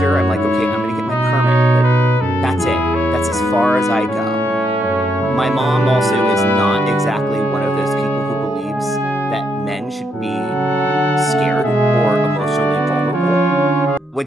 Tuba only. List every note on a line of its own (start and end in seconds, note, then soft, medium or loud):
0.00 0.34 F#2 medium
0.35 0.71 G#2 medium
0.72 1.08 A2 medium
1.09 2.18 B2 medium
2.21 2.59 F#2 medium
2.58 3.32 E2 medium
3.32 4.06 G#2 medium
4.08 4.43 A2 medium
4.46 4.86 A2 medium
4.84 5.24 F#2 medium
5.22 5.59 C#3 medium
5.60 5.97 B2 medium
5.97 6.34 A2 medium
6.35 6.73 G2 medium
6.74 7.11 D3 medium
7.12 8.46 C#3 medium
8.63 9.74 C#3 medium
10.13 10.49 A2 medium
10.51 10.88 C#3 medium
10.88 11.26 D3 medium
11.27 11.63 C#3 medium
11.64 12.01 B2 medium
12.02 12.38 D3 medium
12.39 13.15 D3 medium
13.13 13.52 F3 medium
13.50 13.88 D3 medium
13.87 13.97 C#3 medium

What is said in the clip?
her, I'm like, okay, I'm going to get my permit, but that's it. That's as far as I go. My mom also is not exactly one of those people who believes that men should be scared or emotionally vulnerable. When